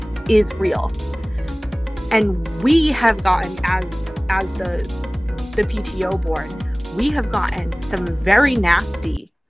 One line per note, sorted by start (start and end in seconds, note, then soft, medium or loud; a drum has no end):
0.00 0.20 A#1 medium
0.00 0.13 C#4 medium
0.00 0.13 D#4 medium
0.00 0.15 D#4 medium
0.00 0.13 F#4 medium
0.00 0.13 A#4 loud
0.00 djembe slap medium
0.00 muted conga soft
0.16 0.37 C#4 medium
0.16 0.37 D#4 medium
0.16 0.37 F#4 medium
0.16 0.21 A#4 loud
0.16 0.37 A#4 medium
0.16 closed hi-hat soft
0.16 djembe slap medium
0.16 djembe tone medium
0.26 0.43 D#2 loud
0.26 0.39 D#4 loud
0.26 kick loud
0.26 closed hi-hat medium
0.40 0.48 C#4 medium
0.40 0.48 D#4 medium
0.40 0.48 F#4 medium
0.40 0.48 A#4 medium
0.40 high conga loud
0.40 djembe tone medium
0.50 0.67 D#2 loud
0.50 0.97 D#4 medium
0.50 0.97 E4 medium
0.50 0.64 F#4 loud
0.50 0.97 G#4 medium
0.50 cross-stick loud
0.64 0.74 D#5 medium
0.64 closed hi-hat soft
0.64 muted conga soft
0.75 1.54 C#2 medium
0.75 0.83 C#4 medium
0.75 kick loud
0.75 closed hi-hat medium
0.75 high conga medium
0.89 closed hi-hat soft
0.89 muted conga medium
0.89 djembe tone medium
0.94 closed hi-hat medium
0.99 1.35 D#4 medium
0.99 1.35 E4 medium
0.99 1.35 G#4 medium
0.99 1.35 B4 medium
0.99 open hi-hat medium
1.13 1.19 E4 medium
1.13 cross-stick medium
1.13 muted conga soft
1.13 high conga loud
1.13 djembe tone medium
1.24 kick loud
1.24 closed hi-hat medium
1.38 1.50 D#4 medium
1.38 1.50 E4 medium
1.38 1.50 G#4 medium
1.38 1.50 B4 medium
1.38 1.47 C#5 medium
1.38 muted conga soft
1.38 djembe tone medium
1.38 low conga medium
1.48 1.61 C#4 loud
1.48 open hi-hat medium
1.62 1.69 B1 loud
1.62 closed hi-hat soft
1.62 djembe slap loud
1.72 2.08 D#4 medium
1.72 2.08 E4 medium
1.72 2.08 G#4 medium
1.72 2.08 B4 loud
1.72 1.80 C#5 medium
1.72 kick loud
1.72 closed hi-hat medium
1.72 muted conga soft
1.72 djembe tone medium
1.87 1.96 C#4 medium
1.87 cross-stick medium
1.87 high conga medium
1.97 2.06 B1 medium
1.97 2.10 E4 loud
1.97 open hi-hat medium
1.97 muted conga medium
1.97 djembe tone medium
1.97 djembe bass medium
2.11 2.43 D#4 medium
2.11 2.17 E4 medium
2.11 2.43 E4 medium
2.11 2.43 G#4 medium
2.11 2.43 B4 medium
2.11 closed hi-hat soft
2.11 high conga medium
2.21 2.35 C#4 medium
2.21 kick loud
2.21 closed hi-hat medium
2.21 muted conga soft
2.21 djembe tone medium
2.21 low conga medium
2.45 2.53 C#4 medium
2.45 2.92 D#4 medium
2.45 2.92 E4 medium
2.45 2.92 G#4 medium
2.45 2.92 B4 loud
2.45 cross-stick medium
2.45 open hi-hat medium
2.45 djembe slap medium
2.45 high conga medium
2.45 low conga loud
2.45 djembe bass medium
2.60 2.69 G#3 medium
2.60 closed hi-hat soft
2.60 muted conga medium
2.60 djembe tone medium
2.70 2.78 C#4 medium
2.70 kick loud
2.70 closed hi-hat medium
2.70 high conga medium
2.84 closed hi-hat soft
2.84 muted conga medium
2.84 djembe tone medium
2.89 closed hi-hat medium
2.94 3.30 D#4 medium
2.94 3.30 E4 medium
2.94 3.30 G#4 medium
2.94 3.30 B4 medium
2.94 open hi-hat medium
3.09 3.14 E4 medium
3.09 cross-stick medium
3.09 closed hi-hat soft
3.09 muted conga soft
3.09 djembe tone medium
3.09 high conga medium
3.09 djembe bass loud
3.19 kick loud
3.19 closed hi-hat medium
3.33 3.45 D#4 medium
3.33 3.45 E4 medium
3.33 3.45 G#4 medium
3.33 3.45 B4 medium
3.33 3.42 C#5 medium
3.33 muted conga medium
3.33 low conga medium
3.43 3.56 C#4 loud
3.43 open hi-hat medium
3.43 djembe tone medium
3.57 3.64 B1 loud
3.57 closed hi-hat soft
3.57 djembe slap medium
3.68 4.03 D#4 medium
3.68 4.03 E4 medium
3.68 4.03 G#4 medium
3.68 4.03 B4 loud
3.68 3.76 C#5 medium
3.68 kick loud
3.68 closed hi-hat medium
3.68 muted conga soft
3.68 djembe tone medium
3.68 low conga loud
3.82 4.10 G#1 medium
3.82 3.92 C#4 medium
3.82 cross-stick medium
3.82 djembe slap medium
3.82 high conga medium
3.92 4.05 E4 loud
3.92 open hi-hat medium
3.92 muted conga medium
3.92 djembe slap medium
3.92 djembe tone medium
4.06 4.38 D#4 medium
4.06 4.38 E4 medium
4.06 4.12 E4 medium
4.06 4.38 G#4 medium
4.06 4.38 B4 loud
4.06 closed hi-hat soft
4.06 djembe slap loud
4.16 4.33 C#2 loud
4.16 4.30 C#4 medium
4.16 kick loud
4.16 closed hi-hat medium
4.16 muted conga soft
4.31 high conga loud
4.31 djembe tone medium
4.41 4.57 C#2 loud
4.41 4.87 C#4 loud
4.41 4.49 C#4 medium
4.41 4.87 D#4 medium
4.41 4.87 F#4 medium
4.41 4.87 A#4 loud
4.41 cross-stick medium
4.41 open hi-hat medium
4.55 4.64 G#3 medium
4.55 closed hi-hat soft
4.55 muted conga soft
4.55 djembe tone medium
4.65 5.44 B1 medium
4.65 4.73 B3 medium
4.65 kick loud
4.65 closed hi-hat medium
4.65 high conga medium
4.79 closed hi-hat soft
4.79 muted conga soft
4.79 djembe tone medium
4.84 closed hi-hat medium
4.89 5.25 C#4 medium
4.89 5.25 D#4 medium
4.89 5.25 F#4 medium
4.89 5.25 A#4 medium
4.89 open hi-hat medium
5.04 5.09 D#4 medium
5.04 cross-stick medium
5.04 closed hi-hat soft
5.04 muted conga soft
5.04 high conga loud
5.14 kick loud
5.14 closed hi-hat medium
5.14 djembe tone medium
5.28 5.41 C#4 medium
5.28 5.41 D#4 medium
5.28 5.41 F#4 medium
5.28 5.41 A#4 medium
5.28 5.37 B4 medium
5.28 muted conga medium
5.28 low conga medium
5.38 5.51 B3 loud
5.38 open hi-hat medium
5.38 djembe tone medium
5.53 5.59 F#1 loud
5.53 closed hi-hat soft
5.53 djembe slap medium
5.63 5.98 C#4 medium
5.63 5.98 D#4 medium
5.63 5.98 F#4 medium
5.63 5.98 A#4 loud
5.63 5.71 B4 medium
5.63 kick loud
5.63 closed hi-hat medium
5.63 muted conga soft
5.63 djembe tone medium
5.77 5.87 B3 medium
5.77 cross-stick medium
5.77 high conga medium
5.87 5.96 F#1 medium
5.87 6.00 D#4 loud
5.87 open hi-hat medium
5.87 muted conga soft
5.87 djembe bass medium
6.02 6.34 C#4 medium
6.02 6.34 D#4 medium
6.02 6.07 D#4 medium
6.02 6.34 F#4 medium
6.02 6.34 A#4 loud
6.02 closed hi-hat soft
6.02 djembe tone medium
6.02 high conga medium
6.11 6.25 B3 medium
6.11 kick loud
6.11 closed hi-hat medium
6.11 muted conga soft
6.11 low conga medium
6.27 djembe tone medium
6.36 6.44 B3 medium
6.36 6.82 C#4 loud
6.36 6.82 D#4 medium
6.36 6.82 F#4 medium
6.36 6.82 A#4 loud
6.36 cross-stick medium
6.36 open hi-hat medium
6.36 djembe slap loud
6.36 high conga medium
6.36 djembe bass loud
6.36 low conga medium
6.50 6.59 F#3 medium
6.50 closed hi-hat soft
6.50 muted conga medium
6.50 djembe tone medium
6.60 6.68 B3 medium
6.60 kick loud
6.60 closed hi-hat medium
6.60 high conga medium
6.75 closed hi-hat soft
6.75 muted conga soft
6.80 closed hi-hat medium
6.84 7.20 C#4 medium
6.84 7.20 D#4 medium
6.84 7.20 F#4 medium
6.84 7.20 A#4 medium
6.84 open hi-hat medium
6.84 djembe tone medium
6.99 7.05 D#4 medium
6.99 cross-stick medium
6.99 closed hi-hat soft
6.99 muted conga soft
6.99 high conga medium
6.99 djembe bass loud
7.09 kick loud
7.09 closed hi-hat medium
7.09 djembe tone medium
7.23 7.36 C#4 medium
7.23 7.36 D#4 medium
7.23 7.36 F#4 medium
7.23 7.36 A#4 medium
7.23 7.32 B4 medium
7.23 muted conga medium
7.23 high conga medium
7.23 low conga loud
7.33 7.47 B3 loud
7.33 kick medium
7.33 open hi-hat medium
7.33 djembe tone medium
7.48 7.54 F#1 loud
7.48 closed hi-hat soft
7.48 djembe slap loud
7.58 7.93 C#4 medium
7.58 7.93 D#4 medium
7.58 7.93 F#4 medium
7.58 7.93 A#4 loud
7.58 7.66 B4 medium
7.58 kick loud
7.58 closed hi-hat medium
7.58 muted conga soft
7.58 low conga loud
7.72 8.01 F#1 medium
7.72 7.82 B3 medium
7.72 cross-stick medium
7.72 djembe slap medium
7.72 high conga medium
7.72 djembe tone medium
7.82 7.90 D#4 medium
7.82 open hi-hat medium
7.82 muted conga medium
7.82 djembe slap medium
7.97 8.06 B3 loud
7.97 8.29 C#4 medium
7.97 8.29 D#4 medium
7.97 8.29 F#4 medium
7.97 8.29 A#4 medium
7.97 closed hi-hat soft
7.97 djembe slap loud
7.97 djembe tone medium
8.07 8.16 F#1 medium
8.07 8.15 B4 medium
8.07 kick loud
8.07 closed hi-hat medium
8.07 muted conga soft
8.21 high conga medium
8.21 djembe tone medium
8.31 8.48 B1 medium
8.31 8.44 B3 medium
8.31 8.77 D#4 medium
8.31 8.77 E4 medium
8.31 8.77 G#4 medium
8.31 8.77 B4 loud
8.31 cross-stick medium
8.31 open hi-hat medium
8.45 8.54 F#3 medium
8.45 closed hi-hat soft
8.45 muted conga medium
8.55 9.17 C#2 loud
8.55 8.63 C#4 medium
8.55 kick loud
8.55 closed hi-hat medium
8.55 high conga medium
8.55 maracas medium
8.70 closed hi-hat soft
8.70 muted conga medium
8.70 djembe tone medium
8.75 closed hi-hat medium
8.79 9.15 D#4 medium
8.79 9.15 E4 medium
8.79 9.15 G#4 medium
8.79 9.15 B4 medium
8.79 open hi-hat medium
8.79 maracas loud
8.94 9.00 E4 medium
8.94 cross-stick medium
8.94 closed hi-hat soft
8.94 muted conga soft
8.94 djembe tone medium
8.94 high conga loud
8.94 maracas soft
9.04 kick loud
9.04 closed hi-hat medium
9.04 maracas soft